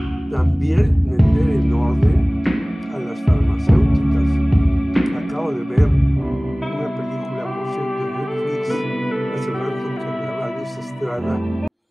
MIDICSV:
0, 0, Header, 1, 7, 480
1, 0, Start_track
1, 0, Key_signature, 0, "major"
1, 0, Tempo, 833333
1, 687, Time_signature, 6, 3, 24, 8
1, 6726, End_track
2, 0, Start_track
2, 0, Title_t, "String section"
2, 0, Program_c, 0, 48
2, 685, Note_on_c, 0, 86, 75
2, 686, Note_on_c, 0, 78, 61
2, 688, Note_on_c, 0, 61, 72
2, 688, Note_on_c, 0, 76, 60
2, 3543, Note_off_c, 0, 78, 0
2, 3543, Note_off_c, 0, 86, 0
2, 3544, Note_off_c, 0, 61, 0
2, 3544, Note_off_c, 0, 76, 0
2, 3556, Note_on_c, 0, 59, 76
2, 3558, Note_on_c, 0, 74, 71
2, 3559, Note_on_c, 0, 84, 76
2, 3561, Note_on_c, 0, 76, 72
2, 4988, Note_off_c, 0, 84, 0
2, 5008, Note_on_c, 0, 83, 91
2, 6418, Note_off_c, 0, 59, 0
2, 6419, Note_off_c, 0, 74, 0
2, 6421, Note_off_c, 0, 76, 0
2, 6433, Note_off_c, 0, 83, 0
2, 6449, Note_on_c, 0, 67, 77
2, 6451, Note_on_c, 0, 76, 70
2, 6451, Note_on_c, 0, 79, 75
2, 6451, Note_on_c, 0, 81, 94
2, 6726, Note_off_c, 0, 67, 0
2, 6726, Note_off_c, 0, 76, 0
2, 6726, Note_off_c, 0, 79, 0
2, 6726, Note_off_c, 0, 81, 0
2, 6726, End_track
3, 0, Start_track
3, 0, Title_t, "Tenor saxophone"
3, 0, Program_c, 1, 66
3, 0, Note_on_c, 1, 66, 106
3, 188, Note_off_c, 1, 66, 0
3, 3812, Note_on_c, 1, 64, 93
3, 4291, Note_on_c, 1, 67, 102
3, 4300, Note_off_c, 1, 64, 0
3, 4769, Note_on_c, 1, 69, 108
3, 4778, Note_off_c, 1, 67, 0
3, 5012, Note_on_c, 1, 71, 127
3, 5021, Note_off_c, 1, 69, 0
3, 5252, Note_on_c, 1, 69, 107
3, 5261, Note_off_c, 1, 71, 0
3, 5489, Note_off_c, 1, 69, 0
3, 5496, Note_on_c, 1, 67, 96
3, 5743, Note_on_c, 1, 64, 93
3, 5752, Note_off_c, 1, 67, 0
3, 6275, Note_off_c, 1, 64, 0
3, 6697, Note_on_c, 1, 64, 104
3, 6726, Note_off_c, 1, 64, 0
3, 6726, End_track
4, 0, Start_track
4, 0, Title_t, "Tine electric piano"
4, 0, Program_c, 2, 4
4, 0, Control_c, 2, 64, 127
4, 0, Note_on_c, 2, 54, 64
4, 0, Note_on_c, 2, 57, 64
4, 0, Note_on_c, 2, 61, 61
4, 0, Note_on_c, 2, 64, 73
4, 659, Note_off_c, 2, 54, 0
4, 665, Note_off_c, 2, 57, 0
4, 669, Note_off_c, 2, 61, 0
4, 673, Note_off_c, 2, 64, 0
4, 679, Note_on_c, 2, 52, 60
4, 687, Note_on_c, 2, 57, 65
4, 695, Control_c, 2, 64, 0
4, 698, Note_on_c, 2, 61, 65
4, 708, Note_on_c, 2, 64, 86
4, 718, Note_on_c, 2, 54, 74
4, 720, Note_off_c, 2, 52, 0
4, 782, Control_c, 2, 64, 127
4, 2104, Note_off_c, 2, 57, 0
4, 2105, Note_off_c, 2, 54, 0
4, 2109, Note_off_c, 2, 61, 0
4, 2112, Note_on_c, 2, 54, 77
4, 2114, Note_off_c, 2, 64, 0
4, 2125, Note_on_c, 2, 57, 70
4, 2135, Note_on_c, 2, 61, 69
4, 2143, Note_on_c, 2, 66, 86
4, 3536, Note_off_c, 2, 54, 0
4, 3543, Note_off_c, 2, 57, 0
4, 3548, Note_off_c, 2, 61, 0
4, 3550, Note_on_c, 2, 48, 82
4, 3552, Note_off_c, 2, 66, 0
4, 3558, Note_on_c, 2, 55, 74
4, 3565, Note_on_c, 2, 59, 70
4, 3573, Note_on_c, 2, 62, 74
4, 3574, Control_c, 2, 64, 0
4, 3581, Note_on_c, 2, 64, 85
4, 3688, Control_c, 2, 64, 127
4, 4975, Note_off_c, 2, 48, 0
4, 4979, Note_off_c, 2, 55, 0
4, 4983, Note_off_c, 2, 59, 0
4, 4987, Note_off_c, 2, 62, 0
4, 4991, Note_off_c, 2, 64, 0
4, 4998, Note_on_c, 2, 48, 72
4, 5007, Note_on_c, 2, 55, 62
4, 5014, Note_on_c, 2, 59, 64
4, 5021, Note_on_c, 2, 62, 65
4, 5028, Note_on_c, 2, 64, 79
4, 6419, Note_off_c, 2, 48, 0
4, 6424, Note_off_c, 2, 55, 0
4, 6427, Note_off_c, 2, 59, 0
4, 6431, Note_off_c, 2, 62, 0
4, 6434, Note_off_c, 2, 64, 0
4, 6439, Note_on_c, 2, 41, 81
4, 6444, Note_on_c, 2, 55, 80
4, 6453, Note_on_c, 2, 57, 84
4, 6454, Control_c, 2, 64, 0
4, 6461, Note_on_c, 2, 60, 75
4, 6470, Note_on_c, 2, 64, 90
4, 6560, Control_c, 2, 64, 127
4, 6726, Note_off_c, 2, 41, 0
4, 6726, Note_off_c, 2, 55, 0
4, 6726, Note_off_c, 2, 57, 0
4, 6726, Note_off_c, 2, 60, 0
4, 6726, Note_off_c, 2, 64, 0
4, 6726, End_track
5, 0, Start_track
5, 0, Title_t, "Fingered electric bass"
5, 0, Program_c, 3, 33
5, 216, Note_on_c, 3, 40, 82
5, 668, Note_off_c, 3, 40, 0
5, 692, Note_on_c, 3, 38, 102
5, 1146, Note_off_c, 3, 38, 0
5, 2131, Note_on_c, 3, 38, 105
5, 2586, Note_off_c, 3, 38, 0
5, 3333, Note_on_c, 3, 37, 78
5, 3547, Note_off_c, 3, 37, 0
5, 6726, End_track
6, 0, Start_track
6, 0, Title_t, "Muted fingered electric bass strokes"
6, 1173, Note_on_c, 9, 29, 44
6, 1231, Note_off_c, 9, 29, 0
6, 2611, Note_on_c, 9, 29, 47
6, 2669, Note_off_c, 9, 29, 0
6, 6726, End_track
7, 0, Start_track
7, 0, Title_t, "Drums"
7, 209, Note_on_c, 9, 42, 54
7, 267, Note_off_c, 9, 42, 0
7, 447, Note_on_c, 9, 42, 54
7, 448, Note_on_c, 9, 36, 79
7, 505, Note_off_c, 9, 36, 0
7, 505, Note_off_c, 9, 42, 0
7, 687, Note_on_c, 9, 36, 114
7, 688, Note_on_c, 9, 42, 72
7, 688, Note_on_c, 9, 49, 88
7, 745, Note_off_c, 9, 36, 0
7, 745, Note_off_c, 9, 42, 0
7, 745, Note_off_c, 9, 49, 0
7, 932, Note_on_c, 9, 42, 50
7, 989, Note_off_c, 9, 42, 0
7, 1167, Note_on_c, 9, 36, 86
7, 1170, Note_on_c, 9, 42, 50
7, 1225, Note_off_c, 9, 36, 0
7, 1228, Note_off_c, 9, 42, 0
7, 1406, Note_on_c, 9, 42, 81
7, 1420, Note_on_c, 9, 38, 98
7, 1464, Note_off_c, 9, 42, 0
7, 1477, Note_off_c, 9, 38, 0
7, 1646, Note_on_c, 9, 42, 54
7, 1704, Note_off_c, 9, 42, 0
7, 1886, Note_on_c, 9, 42, 50
7, 1887, Note_on_c, 9, 36, 87
7, 1943, Note_off_c, 9, 42, 0
7, 1944, Note_off_c, 9, 36, 0
7, 2125, Note_on_c, 9, 42, 74
7, 2126, Note_on_c, 9, 36, 122
7, 2182, Note_off_c, 9, 42, 0
7, 2183, Note_off_c, 9, 36, 0
7, 2369, Note_on_c, 9, 42, 50
7, 2427, Note_off_c, 9, 42, 0
7, 2606, Note_on_c, 9, 36, 86
7, 2606, Note_on_c, 9, 42, 46
7, 2663, Note_off_c, 9, 42, 0
7, 2664, Note_off_c, 9, 36, 0
7, 2845, Note_on_c, 9, 42, 82
7, 2858, Note_on_c, 9, 38, 107
7, 2903, Note_off_c, 9, 42, 0
7, 2916, Note_off_c, 9, 38, 0
7, 3086, Note_on_c, 9, 42, 55
7, 3144, Note_off_c, 9, 42, 0
7, 3327, Note_on_c, 9, 36, 92
7, 3327, Note_on_c, 9, 42, 51
7, 3385, Note_off_c, 9, 36, 0
7, 3385, Note_off_c, 9, 42, 0
7, 6726, End_track
0, 0, End_of_file